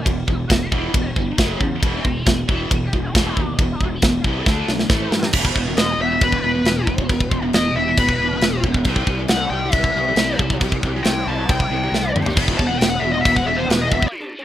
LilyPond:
<<
  \new Staff \with { instrumentName = "Lead electric guitar" } { \time 4/4 \key e \minor \tempo 4 = 136 r1 | r1 | r1 | r4 dis''8 e''8 b'4. r8 |
r4 dis''8 e''8 b'4. r8 | r4 fis''8 g''8 e''4. r8 | r4 g''8 a''8 g''4. r8 | r8 a''16 fis''16 g''16 fis''16 e''16 dis''16 e''16 fis''16 e''16 c''16 b'16 dis''16 e''16 r16 | }
  \new Staff \with { instrumentName = "Distorted electric guitar" } { \clef bass \time 4/4 \key e \minor <e, b,>8 <e, b,>8 <e, b,>8 <e, b, e>8 <e, b,>8 <e, b,>8 <fis, cis fis>8 <fis, cis>8 | <e, b, e>8 <e, b,>8 <e, b,>8 <e, b, e>8 <e, b,>8 <e, b,>8 <e, b, e>8 <e, b,>8 | <e, b,>8 <e, b,>8 <e, b,>8 <e, b, e>8 <d a d'>8 <d a>8 <a, e a>8 <a, e>8 | <e, b, e>8 <e, b,>16 <e, b,>16 <e, b,>8 <e, b,>16 <e, b,>16 <e, b,>8 <e, b,>16 <e, b,>16 <e, b,>8 <e, b,>16 <e, b,>16 |
<e, b,>8 <e, b,>16 <e, b,>16 <e, b,>8 <e, b,>16 <e, b,>16 <e, b,>8 <e, b,>16 <e, b,>16 <e, b,>8 <e, b,>16 <e, b,>16 | <c g c'>8 <c g>16 <c g>16 <c g>8 <c g>16 <c g>16 <c g>8 <c g>16 <c g>16 <c g>8 <c g>16 <c g>16 | <c g>8 <c g>16 <c g>16 <c g>8 <c g>16 <c g>16 <c g>8 <c g>16 <c g>16 <c g>8 <c g>16 <c g>16 | <e, b, e>8 <e, b,>16 <e, b,>16 <e, b,>8 <e, b,>16 <e, b,>16 <e, b,>8 <e, b,>16 <e, b,>16 <e, b,>8 <e, b,>16 <e, b,>16 | }
  \new Staff \with { instrumentName = "Fingered electric bass" } { \clef bass \time 4/4 \key e \minor e,,8 e,,8 e,,8 e,,8 e,,8 g,,8 fis,,8 e,8 | e,,8 e,,8 e,,8 e,,8 e,,8 e,,8 e,,8 dis,8 | e,,8 e,,8 e,,8 c,8 d,8 b,,8 a,,8 g,8 | e,,8 e,,8 e,,8 e,,8 e,,8 e,,8 e,,8 e,,8 |
e,,8 e,,8 e,,8 e,,8 e,,8 e,,8 e,,8 e,,8 | c,8 c,8 c,8 c,8 c,8 c,8 c,8 c,8 | c,8 c,8 c,8 c,8 c,8 c,8 c,8 dis,8 | e,,8 e,,8 e,,8 e,,8 e,,8 e,,8 e,,8 e,,8 | }
  \new DrumStaff \with { instrumentName = "Drums" } \drummode { \time 4/4 <bd rb>8 bd8 <bd rb sn>8 bd8 <bd rb>8 bd8 <bd rb sn>8 bd8 | <bd rb>8 bd8 <bd rb sn>8 bd8 <bd rb>8 bd8 <bd rb sn>8 bd8 | <bd rb>8 bd8 <bd rb sn>8 bd8 <bd sn>8 sn16 sn16 <bd sn>8 sn16 sn16 | <cymc bd>16 bd16 bd8 <cymc sn>4 <cymc bd>16 bd8. <cymc sn>8 bd16 bd16 |
<cymc bd>16 bd16 bd8 <cymc sn>4 <cymc bd>16 bd8. <cymc sn>8 bd16 bd16 | <cymc bd>16 bd16 bd8 <cymc sn>4 <cymc bd>16 bd8. <cymc sn>8 bd16 bd16 | <cymc bd>16 bd16 bd8 <cymc sn>4 <cymc bd>16 bd8. sn8 toml16 tomfh16 | <cymc bd>16 bd16 bd8 <cymc sn>4 <cymc bd>16 bd8. <cymc sn>8 bd16 bd16 | }
>>